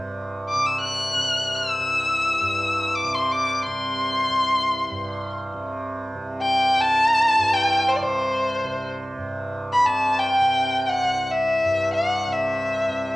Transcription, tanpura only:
Already playing: C2 G2 C3
0.56 C3
1.16 C3
1.79 C2
2.41 G2
3.03 C3
3.67 C3
4.28 C2
4.90 G2
5.53 C3
6.14 C3
6.76 C2
7.38 G2
8.00 C3
8.64 C3
9.17 G2
9.79 C3
10.40 C3
11.03 C2
11.64 G2
12.27 C3
12.88 C3

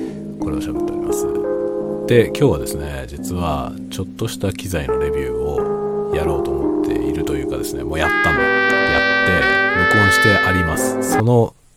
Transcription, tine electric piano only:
0.06 F2 D#3 G#3
0.40 D#4
0.75 F4
1.09 G#4
1.44 C5
1.80 F2 D#3 G#3
3.17 A2 G3 C4
4.89 A4
5.58 F2 D#3 G#3 G#4
6.13 G4
6.26 F4
6.62 D#4
8.32 A2 A3 C4
8.37 G4 B4
8.67 A2 A3 C4
8.71 G4 D5
10.74 A2 A3 C4
10.78 G4 C5
11.08 F3 C4 D#4
11.12 G#4 G5

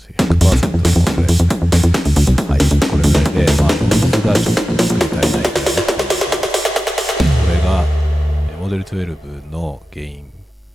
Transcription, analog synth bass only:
0.30 F2
0.41 F2
0.52 C2
0.74 F2
0.85 F2
0.96 F2
1.18 F2
1.29 F2
1.40 F2
1.61 F2
1.72 F2
1.83 F2
2.05 D2
2.16 D2
2.27 C2
2.49 D2
2.60 D2
2.71 D2
2.93 D2
3.04 D2
3.15 D2
3.36 D2
3.47 D2
3.58 D2
3.80 A#1
3.91 A#1
4.02 F1
4.24 A#1
4.35 A#1
4.46 A#1
4.68 A#1
4.79 A#1
4.90 A#1
5.12 A#1
5.23 A#1
5.34 A#1
7.20 D2

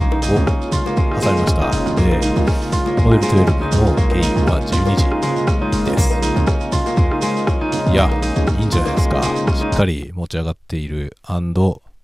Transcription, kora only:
Already playing: G#3 A#3 C#4 D#4 F4
0.12 D#4
0.22 D#4
0.47 C#4
0.72 F4
0.86 A#3
0.97 G#3
1.11 D#4
1.22 G#3
1.47 C#4
1.61 D#4
1.97 A#3
2.11 D#4
2.22 D#4
2.47 C#4
2.72 F4
2.87 A#3
2.98 G#3
3.11 D#4
3.23 G#3
3.48 C#4
3.61 D#4
3.97 A#3
4.11 D#4
4.22 D#4
4.48 C#4
4.72 F4
4.87 A#3
4.97 G#3
5.11 D#4
5.22 G#3
5.47 C#4
5.61 D#4
5.97 A#3
6.11 D#4
6.22 D#4
6.47 C#4
6.72 F4
6.86 A#3
6.97 G#3
7.11 D#4
7.22 G#3
7.47 C#4
7.61 D#4
7.97 A#3
8.11 D#4
8.22 D#4
8.47 C#4
8.72 F4
8.86 A#3
8.97 G#3
9.11 D#4
9.22 G#3
9.47 C#4
9.61 D#4

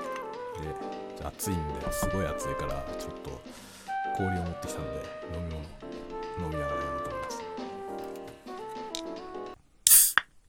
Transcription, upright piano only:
Already playing: F#3 A3 C4 E4 G#4
0.80 G3 B3 D4 D#4 A4
1.68 G3 B3 D4 F#4 A4
2.28 G3 C4 D4 D#4 A4
2.87 G3 C4 D#4 F4 A4
4.04 G3 B3 D4 F#4 A4
4.64 G3 B3 C4 D#4 A#4
5.22 F#3 B3 C#4 D#4 A4
5.82 F3 C4 D4 E4 A4
6.70 F3 C4 D4 E4 A4
7.87 G3 C#4 D#4 F4 A#4
9.05 F#3 C#4 D4 E4 A4
9.34 G#3 B3 D4 F#4 G#4

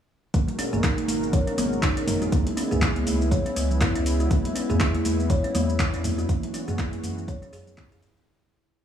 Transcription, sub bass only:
0.34 G#1
0.73 G#1
1.08 G#1
1.58 G#1
1.97 G#1
2.32 C#2
2.72 C#2
3.07 C#2
3.56 C#2
3.95 C#2
4.31 E2
4.70 E2
5.05 E2
5.55 E2
5.94 E2
6.29 F#2
6.68 F#2
7.03 F#2
7.53 F#2
7.92 F#2

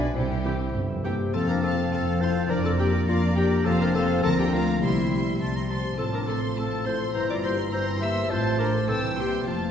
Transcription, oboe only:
0.45 G5
1.04 G5
1.34 A5
2.51 A#5
3.66 A5
4.24 A#5
4.82 C6
5.41 A5
5.56 A#5
5.69 A5
7.16 A#5
8.30 A5
8.89 G5
9.47 A5

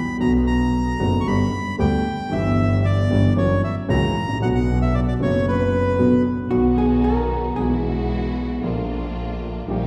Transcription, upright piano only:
0.18 B1 B2 D3 F#3 B3 F#4
0.99 F#1 F#2 D3 F#3 B3 F#4
1.27 G1 G2 D3 G3 B3 G4
1.78 D2 D3 G3 B3 G4
2.29 G1 G2 E3 G3 B3 G4
3.10 G1 G2 E3 G3 B3 G4
3.36 F#2 E3 F#3 A#3 C#4 F#4
3.88 C#2 C#3 E3 A#3 C#4 F#4
4.23 G#1
4.29 A1
4.34 A#1
4.40 B1 B2 D3 F#3 B3
4.44 F#4
5.19 F#1 F#2 D3 F#3 B3 F#4
5.99 B1 B2 D3 F#3 B3 F#4
6.50 B1 B2 D#3 F#3 B3
6.54 F#4
7.55 B1 B2 E3 G#3 B3
7.60 F#4
8.61 A#1 A#2 D3 F3 A#3
8.66 F4
9.66 A#1 A#2 D#3 G3 A#3
9.71 G4

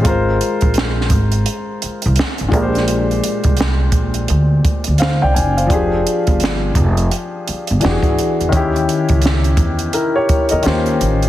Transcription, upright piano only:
0.02 G#3 F4
0.06 A#4 C5
2.49 A#2 G#3 D4
2.54 G4 A#4
2.62 C5
5.00 C5 F5
5.22 D5 G5
5.34 D5 G#5
5.57 C5 F5
5.66 F3 D4
5.71 G4 G#4
7.80 E3 D4 F#4 G4
7.91 G#4
8.49 D#3 C#4
8.54 E4 G4
9.94 E4 A#4
10.16 G4 C#5
10.51 A#4 D#5
10.62 D#3 C#4 F4 G4 C5

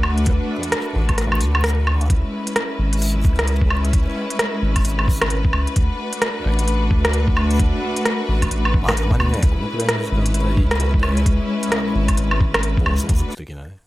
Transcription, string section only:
Already playing: A3 D4 F#4 B4
2.09 G#3 C#4 E4 B4
5.75 A3 D4 F#4
9.43 G#3 C#4 E4
13.09 A3 D4 F#4 B4

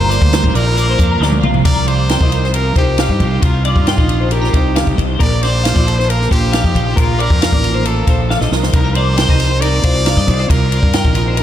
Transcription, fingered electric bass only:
Already playing: G1
0.21 D2
0.44 A1
0.54 A#1
0.99 F2
1.20 D2
1.42 C2
1.65 C2
2.21 C2
2.76 C2
3.09 G2
3.20 C2
3.42 C2
3.76 G2
3.98 A#1
4.54 C2
4.87 C2
4.98 C2
5.21 A#1
5.76 A#1
6.31 A#1
6.64 F2
6.75 A#1
6.97 A#1
7.30 F2
7.53 A1
8.07 A#1
8.41 A#1
8.51 C2
8.73 C2
9.29 C2
9.84 C2
10.17 G2
10.28 C2
10.50 C2
10.83 G2
11.05 A#1

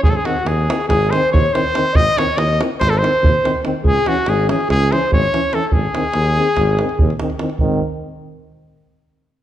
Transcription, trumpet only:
0.04 G#4
0.10 A4
0.16 G#4
0.26 F#4
0.47 G#4
0.88 G#4
1.11 C5
1.32 C#5
1.53 C5
1.96 D#5
2.18 C#5
2.38 D#5
2.80 C5
2.90 A4
2.98 C5
3.87 G#4
4.08 F#4
4.29 G#4
4.50 G#4
4.71 G#4
4.92 C5
5.13 C#5
5.55 A4
5.67 A4
5.73 G#4

